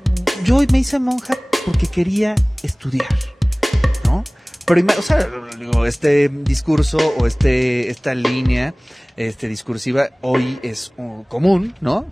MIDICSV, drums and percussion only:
0, 0, Header, 1, 2, 480
1, 0, Start_track
1, 0, Tempo, 419580
1, 793, Time_signature, 4, 2, 24, 8
1, 13143, End_track
2, 0, Start_track
2, 0, Title_t, "Drums"
2, 71, Note_on_c, 9, 36, 100
2, 185, Note_off_c, 9, 36, 0
2, 191, Note_on_c, 9, 42, 90
2, 305, Note_off_c, 9, 42, 0
2, 312, Note_on_c, 9, 38, 116
2, 426, Note_off_c, 9, 38, 0
2, 552, Note_on_c, 9, 36, 103
2, 666, Note_off_c, 9, 36, 0
2, 671, Note_on_c, 9, 42, 80
2, 786, Note_off_c, 9, 42, 0
2, 791, Note_on_c, 9, 36, 125
2, 791, Note_on_c, 9, 42, 85
2, 905, Note_off_c, 9, 42, 0
2, 906, Note_off_c, 9, 36, 0
2, 1032, Note_on_c, 9, 42, 94
2, 1146, Note_off_c, 9, 42, 0
2, 1272, Note_on_c, 9, 42, 72
2, 1352, Note_off_c, 9, 42, 0
2, 1352, Note_on_c, 9, 42, 72
2, 1432, Note_off_c, 9, 42, 0
2, 1432, Note_on_c, 9, 42, 73
2, 1512, Note_off_c, 9, 42, 0
2, 1512, Note_on_c, 9, 37, 104
2, 1512, Note_on_c, 9, 42, 81
2, 1626, Note_off_c, 9, 37, 0
2, 1627, Note_off_c, 9, 42, 0
2, 1752, Note_on_c, 9, 42, 85
2, 1753, Note_on_c, 9, 38, 122
2, 1867, Note_off_c, 9, 38, 0
2, 1867, Note_off_c, 9, 42, 0
2, 1991, Note_on_c, 9, 36, 99
2, 2106, Note_off_c, 9, 36, 0
2, 2112, Note_on_c, 9, 42, 94
2, 2226, Note_off_c, 9, 42, 0
2, 2472, Note_on_c, 9, 42, 80
2, 2586, Note_off_c, 9, 42, 0
2, 2712, Note_on_c, 9, 36, 125
2, 2712, Note_on_c, 9, 42, 87
2, 2826, Note_off_c, 9, 36, 0
2, 2826, Note_off_c, 9, 42, 0
2, 2952, Note_on_c, 9, 42, 98
2, 3066, Note_off_c, 9, 42, 0
2, 3072, Note_on_c, 9, 42, 75
2, 3186, Note_off_c, 9, 42, 0
2, 3431, Note_on_c, 9, 37, 103
2, 3546, Note_off_c, 9, 37, 0
2, 3552, Note_on_c, 9, 36, 91
2, 3667, Note_off_c, 9, 36, 0
2, 3672, Note_on_c, 9, 42, 82
2, 3786, Note_off_c, 9, 42, 0
2, 3911, Note_on_c, 9, 36, 99
2, 4026, Note_off_c, 9, 36, 0
2, 4032, Note_on_c, 9, 42, 88
2, 4147, Note_off_c, 9, 42, 0
2, 4154, Note_on_c, 9, 38, 113
2, 4268, Note_off_c, 9, 38, 0
2, 4272, Note_on_c, 9, 36, 102
2, 4387, Note_off_c, 9, 36, 0
2, 4392, Note_on_c, 9, 37, 105
2, 4393, Note_on_c, 9, 36, 107
2, 4506, Note_off_c, 9, 37, 0
2, 4507, Note_off_c, 9, 36, 0
2, 4513, Note_on_c, 9, 42, 81
2, 4627, Note_off_c, 9, 42, 0
2, 4632, Note_on_c, 9, 36, 123
2, 4632, Note_on_c, 9, 42, 78
2, 4747, Note_off_c, 9, 36, 0
2, 4747, Note_off_c, 9, 42, 0
2, 4872, Note_on_c, 9, 42, 92
2, 4987, Note_off_c, 9, 42, 0
2, 5113, Note_on_c, 9, 42, 71
2, 5192, Note_off_c, 9, 42, 0
2, 5192, Note_on_c, 9, 42, 67
2, 5272, Note_off_c, 9, 42, 0
2, 5272, Note_on_c, 9, 42, 69
2, 5352, Note_on_c, 9, 37, 97
2, 5353, Note_off_c, 9, 42, 0
2, 5353, Note_on_c, 9, 42, 78
2, 5466, Note_off_c, 9, 37, 0
2, 5467, Note_off_c, 9, 42, 0
2, 5593, Note_on_c, 9, 38, 123
2, 5593, Note_on_c, 9, 42, 78
2, 5707, Note_off_c, 9, 42, 0
2, 5708, Note_off_c, 9, 38, 0
2, 5832, Note_on_c, 9, 36, 98
2, 5946, Note_off_c, 9, 36, 0
2, 5953, Note_on_c, 9, 42, 88
2, 6067, Note_off_c, 9, 42, 0
2, 6313, Note_on_c, 9, 42, 76
2, 6428, Note_off_c, 9, 42, 0
2, 6552, Note_on_c, 9, 42, 81
2, 6553, Note_on_c, 9, 36, 117
2, 6667, Note_off_c, 9, 36, 0
2, 6667, Note_off_c, 9, 42, 0
2, 6793, Note_on_c, 9, 42, 89
2, 6907, Note_off_c, 9, 42, 0
2, 6913, Note_on_c, 9, 42, 71
2, 7027, Note_off_c, 9, 42, 0
2, 7393, Note_on_c, 9, 36, 88
2, 7508, Note_off_c, 9, 36, 0
2, 7513, Note_on_c, 9, 42, 77
2, 7628, Note_off_c, 9, 42, 0
2, 7752, Note_on_c, 9, 36, 96
2, 7867, Note_off_c, 9, 36, 0
2, 7874, Note_on_c, 9, 42, 87
2, 7988, Note_off_c, 9, 42, 0
2, 7995, Note_on_c, 9, 38, 106
2, 8109, Note_off_c, 9, 38, 0
2, 8234, Note_on_c, 9, 36, 99
2, 8348, Note_off_c, 9, 36, 0
2, 8355, Note_on_c, 9, 42, 76
2, 8469, Note_off_c, 9, 42, 0
2, 8474, Note_on_c, 9, 36, 114
2, 8475, Note_on_c, 9, 42, 82
2, 8588, Note_off_c, 9, 36, 0
2, 8589, Note_off_c, 9, 42, 0
2, 8715, Note_on_c, 9, 42, 92
2, 8829, Note_off_c, 9, 42, 0
2, 8955, Note_on_c, 9, 42, 68
2, 9035, Note_off_c, 9, 42, 0
2, 9035, Note_on_c, 9, 42, 70
2, 9115, Note_off_c, 9, 42, 0
2, 9115, Note_on_c, 9, 42, 71
2, 9195, Note_off_c, 9, 42, 0
2, 9195, Note_on_c, 9, 42, 78
2, 9309, Note_off_c, 9, 42, 0
2, 9434, Note_on_c, 9, 42, 81
2, 9435, Note_on_c, 9, 38, 120
2, 9549, Note_off_c, 9, 38, 0
2, 9549, Note_off_c, 9, 42, 0
2, 9673, Note_on_c, 9, 36, 95
2, 9787, Note_off_c, 9, 36, 0
2, 9794, Note_on_c, 9, 42, 87
2, 9909, Note_off_c, 9, 42, 0
2, 10154, Note_on_c, 9, 42, 77
2, 10269, Note_off_c, 9, 42, 0
2, 10394, Note_on_c, 9, 42, 78
2, 10509, Note_off_c, 9, 42, 0
2, 10634, Note_on_c, 9, 42, 88
2, 10748, Note_off_c, 9, 42, 0
2, 10754, Note_on_c, 9, 42, 71
2, 10869, Note_off_c, 9, 42, 0
2, 11353, Note_on_c, 9, 42, 76
2, 11468, Note_off_c, 9, 42, 0
2, 11714, Note_on_c, 9, 42, 85
2, 11828, Note_off_c, 9, 42, 0
2, 11834, Note_on_c, 9, 38, 102
2, 11949, Note_off_c, 9, 38, 0
2, 12193, Note_on_c, 9, 42, 74
2, 12307, Note_off_c, 9, 42, 0
2, 13143, End_track
0, 0, End_of_file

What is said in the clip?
yo me hice monja porque quería estudiar, ¿no? Pero, o sea, este discurso o este, esta línea, este discursiva hoy es uh, común, ¿no?